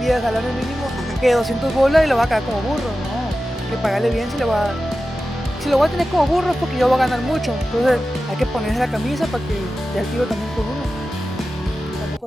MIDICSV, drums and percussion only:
0, 0, Header, 1, 2, 480
1, 0, Start_track
1, 0, Tempo, 539084
1, 69, Time_signature, 4, 2, 24, 8
1, 10833, End_track
2, 0, Start_track
2, 0, Title_t, "Drums"
2, 72, Note_on_c, 9, 36, 100
2, 75, Note_on_c, 9, 51, 84
2, 161, Note_off_c, 9, 36, 0
2, 164, Note_off_c, 9, 51, 0
2, 317, Note_on_c, 9, 51, 64
2, 406, Note_off_c, 9, 51, 0
2, 552, Note_on_c, 9, 51, 81
2, 554, Note_on_c, 9, 38, 109
2, 642, Note_off_c, 9, 51, 0
2, 643, Note_off_c, 9, 38, 0
2, 791, Note_on_c, 9, 51, 72
2, 881, Note_off_c, 9, 51, 0
2, 1031, Note_on_c, 9, 36, 92
2, 1033, Note_on_c, 9, 51, 83
2, 1120, Note_off_c, 9, 36, 0
2, 1122, Note_off_c, 9, 51, 0
2, 1273, Note_on_c, 9, 51, 71
2, 1362, Note_off_c, 9, 51, 0
2, 1511, Note_on_c, 9, 51, 82
2, 1513, Note_on_c, 9, 38, 107
2, 1600, Note_off_c, 9, 51, 0
2, 1602, Note_off_c, 9, 38, 0
2, 1753, Note_on_c, 9, 36, 80
2, 1758, Note_on_c, 9, 51, 65
2, 1843, Note_off_c, 9, 36, 0
2, 1847, Note_off_c, 9, 51, 0
2, 1988, Note_on_c, 9, 51, 85
2, 1991, Note_on_c, 9, 36, 102
2, 2077, Note_off_c, 9, 51, 0
2, 2080, Note_off_c, 9, 36, 0
2, 2234, Note_on_c, 9, 51, 57
2, 2323, Note_off_c, 9, 51, 0
2, 2470, Note_on_c, 9, 51, 83
2, 2472, Note_on_c, 9, 38, 101
2, 2559, Note_off_c, 9, 51, 0
2, 2561, Note_off_c, 9, 38, 0
2, 2712, Note_on_c, 9, 51, 65
2, 2801, Note_off_c, 9, 51, 0
2, 2949, Note_on_c, 9, 36, 99
2, 2949, Note_on_c, 9, 51, 83
2, 3038, Note_off_c, 9, 36, 0
2, 3038, Note_off_c, 9, 51, 0
2, 3191, Note_on_c, 9, 51, 69
2, 3280, Note_off_c, 9, 51, 0
2, 3425, Note_on_c, 9, 51, 87
2, 3427, Note_on_c, 9, 38, 107
2, 3514, Note_off_c, 9, 51, 0
2, 3516, Note_off_c, 9, 38, 0
2, 3666, Note_on_c, 9, 36, 99
2, 3667, Note_on_c, 9, 51, 70
2, 3755, Note_off_c, 9, 36, 0
2, 3756, Note_off_c, 9, 51, 0
2, 3902, Note_on_c, 9, 51, 89
2, 3991, Note_off_c, 9, 51, 0
2, 4144, Note_on_c, 9, 51, 67
2, 4233, Note_off_c, 9, 51, 0
2, 4376, Note_on_c, 9, 51, 84
2, 4378, Note_on_c, 9, 38, 104
2, 4465, Note_off_c, 9, 51, 0
2, 4467, Note_off_c, 9, 38, 0
2, 4619, Note_on_c, 9, 51, 65
2, 4708, Note_off_c, 9, 51, 0
2, 4855, Note_on_c, 9, 51, 85
2, 4860, Note_on_c, 9, 36, 105
2, 4944, Note_off_c, 9, 51, 0
2, 4949, Note_off_c, 9, 36, 0
2, 5102, Note_on_c, 9, 51, 73
2, 5191, Note_off_c, 9, 51, 0
2, 5337, Note_on_c, 9, 51, 95
2, 5339, Note_on_c, 9, 38, 106
2, 5427, Note_off_c, 9, 51, 0
2, 5428, Note_off_c, 9, 38, 0
2, 5579, Note_on_c, 9, 36, 102
2, 5580, Note_on_c, 9, 51, 67
2, 5668, Note_off_c, 9, 36, 0
2, 5669, Note_off_c, 9, 51, 0
2, 5815, Note_on_c, 9, 51, 80
2, 5904, Note_off_c, 9, 51, 0
2, 6060, Note_on_c, 9, 51, 61
2, 6149, Note_off_c, 9, 51, 0
2, 6298, Note_on_c, 9, 51, 83
2, 6300, Note_on_c, 9, 38, 96
2, 6387, Note_off_c, 9, 51, 0
2, 6389, Note_off_c, 9, 38, 0
2, 6542, Note_on_c, 9, 51, 65
2, 6631, Note_off_c, 9, 51, 0
2, 6774, Note_on_c, 9, 51, 83
2, 6779, Note_on_c, 9, 36, 98
2, 6863, Note_off_c, 9, 51, 0
2, 6868, Note_off_c, 9, 36, 0
2, 7019, Note_on_c, 9, 51, 68
2, 7108, Note_off_c, 9, 51, 0
2, 7257, Note_on_c, 9, 51, 88
2, 7258, Note_on_c, 9, 38, 108
2, 7346, Note_off_c, 9, 51, 0
2, 7347, Note_off_c, 9, 38, 0
2, 7492, Note_on_c, 9, 51, 65
2, 7498, Note_on_c, 9, 36, 82
2, 7581, Note_off_c, 9, 51, 0
2, 7587, Note_off_c, 9, 36, 0
2, 7736, Note_on_c, 9, 46, 82
2, 7739, Note_on_c, 9, 36, 106
2, 7825, Note_off_c, 9, 46, 0
2, 7828, Note_off_c, 9, 36, 0
2, 7971, Note_on_c, 9, 46, 61
2, 8060, Note_off_c, 9, 46, 0
2, 8211, Note_on_c, 9, 46, 71
2, 8213, Note_on_c, 9, 38, 102
2, 8300, Note_off_c, 9, 46, 0
2, 8302, Note_off_c, 9, 38, 0
2, 8457, Note_on_c, 9, 36, 85
2, 8457, Note_on_c, 9, 46, 63
2, 8546, Note_off_c, 9, 36, 0
2, 8546, Note_off_c, 9, 46, 0
2, 8696, Note_on_c, 9, 46, 76
2, 8785, Note_off_c, 9, 46, 0
2, 8935, Note_on_c, 9, 46, 67
2, 9024, Note_off_c, 9, 46, 0
2, 9174, Note_on_c, 9, 46, 84
2, 9176, Note_on_c, 9, 38, 110
2, 9264, Note_off_c, 9, 46, 0
2, 9265, Note_off_c, 9, 38, 0
2, 9418, Note_on_c, 9, 36, 85
2, 9418, Note_on_c, 9, 46, 60
2, 9507, Note_off_c, 9, 36, 0
2, 9508, Note_off_c, 9, 46, 0
2, 9655, Note_on_c, 9, 46, 77
2, 9657, Note_on_c, 9, 36, 115
2, 9744, Note_off_c, 9, 46, 0
2, 9746, Note_off_c, 9, 36, 0
2, 9898, Note_on_c, 9, 46, 55
2, 9987, Note_off_c, 9, 46, 0
2, 10140, Note_on_c, 9, 46, 78
2, 10142, Note_on_c, 9, 38, 113
2, 10230, Note_off_c, 9, 46, 0
2, 10231, Note_off_c, 9, 38, 0
2, 10381, Note_on_c, 9, 46, 56
2, 10382, Note_on_c, 9, 36, 90
2, 10470, Note_off_c, 9, 46, 0
2, 10471, Note_off_c, 9, 36, 0
2, 10622, Note_on_c, 9, 46, 77
2, 10711, Note_off_c, 9, 46, 0
2, 10833, End_track
0, 0, End_of_file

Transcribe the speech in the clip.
día de salario mínimo, que 200 bolas y lo vas a quedar como burro, no. Hay que pagarle bien si le va a... Si lo voy a tener como burro es porque yo voy a ganar mucho. Entonces hay que ponerse la camisa para que te el tiro también con uno. Tampoco